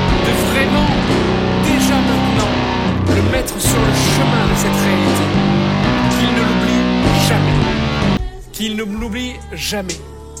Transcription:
0.08 B0 B1 F#2 B2, kick, crash
0.66 G1 G2 D3
0.86 B0 B1 F#2 B2, kick
1.07 snare, crash
1.66 C1 C2 G2 C3, kick
2.07 crash
2.36 B0 B1 F#2 B2, kick
2.85 B0 B1 F#2
3.06 snare, crash
3.64 C1 C2 G2 C3, kick
4.05 G1 G2 D3 G3, kick, crash
5.05 snare, crash
5.33 G1 G2 D3 G3, kick
5.83 B1 B2 F#3 B3, kick
6.04 crash
7.02 G1 G2 D3 G3, snare, crash
7.61 D2 D3 A3 D4, kick
8.01 G1 G2 D3 G3, kick, crash

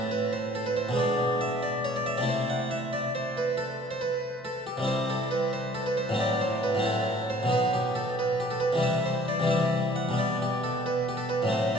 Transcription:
Already playing: A2 A3 C4 E4 A4
0.11 B4
0.33 C5
0.55 A4
0.66 B4
0.77 C5
0.89 B2 G#3
0.93 B3 D4
0.99 D5
1.41 E5
1.63 D5
1.85 C#5
1.96 D5
2.06 E5
2.17 C3 A3 D5
2.23 E4
2.29 C5
2.50 F#5
2.71 E5
2.93 D5
3.15 C5
3.37 B4
3.57 A4
3.91 C5
4.01 B4
4.45 A4
4.67 G4
4.77 C3 G3
4.82 C4 E4
4.87 C5
5.10 A4
5.31 B4
5.53 C5
5.75 A4
5.86 B4
5.97 C5
6.09 A2 F#3
6.14 C4 E4
6.20 D5
6.41 C5
6.63 B4
6.75 A2 F#3
6.79 C4 E4
6.85 A4
7.30 C5
7.43 B2 F#3
7.47 B3 D#4
7.52 B4
7.74 G4
7.95 A4
8.19 B4
8.40 G4
8.51 A4
8.60 B4
8.73 C3 E3
8.77 G3 E4
8.83 E5
9.06 C5
9.28 D5
9.40 C3 E3
9.44 G3 E4
9.51 E5
9.96 F#5
10.09 B2 G3
10.13 B3
10.18 D5
10.42 G4
10.64 A4
10.86 B4
11.09 G4
11.17 A4
11.29 B4
11.42 A2 F#3
11.47 A3 C4
11.52 C5

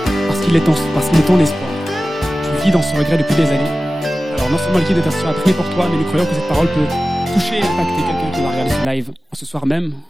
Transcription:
0.04 G2 D3 G3 B3 D4 G4, kick, ride, tambourine
0.40 G3 B3 D4 G4, ride, tambourine
0.58 G3 B3 D4 G4
0.78 D2 D4, ride, tambourine
0.94 G3 B3 D4 G4
1.13 G2 D3 G3 B3 D4 G4, kick, snare, ride, tambourine
1.49 G3 B3 D4 G4, ride, tambourine
1.67 G3 B3 D4 G4, tambourine
1.86 G4 A4, ride
2.04 G3 B3 D4 G4
2.21 D2 D3 E3 A3 D4 F#4 A4 D5, kick, closed hi-hat
2.56 A3 D4 F#4 D5, closed hi-hat
2.61 E5
2.93 A3 D4 F#4 D5, closed hi-hat
3.29 D3 E3 A3 D4 F#4 A4 D5 E5, snare, closed hi-hat
3.65 A3 D4 F#4 D5, closed hi-hat
4.01 A3 D4 F#4 C5 D5, closed hi-hat
4.37 G1 G2 G3 B3 D4 G4 B4, kick, closed hi-hat
4.73 B3 D4 G4 B4, closed hi-hat
5.08 B3 D4 G4 B4, closed hi-hat
5.13 A4
5.44 G2 G3 B3 D4 G4 B4, snare, closed hi-hat
5.81 B3 D4 G4 B4, closed hi-hat
6.18 D4 G4 C5, closed hi-hat
6.53 F1 F3 A3 C4 F4 A4 C5, kick, closed hi-hat
6.89 F4 A4 C5 G5, closed hi-hat
7.25 F3 F4 A4 C5 F5, closed hi-hat
7.62 F2 F3 A3 C4 F4 A4 C5 A5, snare, closed hi-hat
7.97 F3 F4 A4 C5, closed hi-hat
8.12 G5
8.33 F4 A4 C5 F5, closed hi-hat
8.70 G1 G2 G3 B3 D4 G4 B4 D5, kick, closed hi-hat

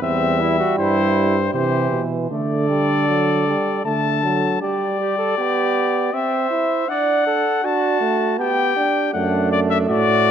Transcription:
0.02 E2 G3 C4 E5
0.41 E4
0.59 F#4
0.78 G2 E4 C5
1.53 C3 E3 G4 C5
1.92 B2
2.30 D3 A3 A4 D5
2.69 G3
3.08 F#3
3.46 G3
3.85 D3 A3 A4 A5
4.23 F#3
4.61 G3 G4 D5
5.00 G4
5.18 A4
5.38 B3 G4
6.13 C4 C5 E5
6.50 E4
6.88 D4 D5 F#5
7.26 A4
7.64 D4 F#4 A5
8.00 A3
8.38 B3 G4 G5
8.76 D4
9.13 F#2 A3 D4 F#5
9.52 D5
9.70 E5
9.88 A2 F#4 D5

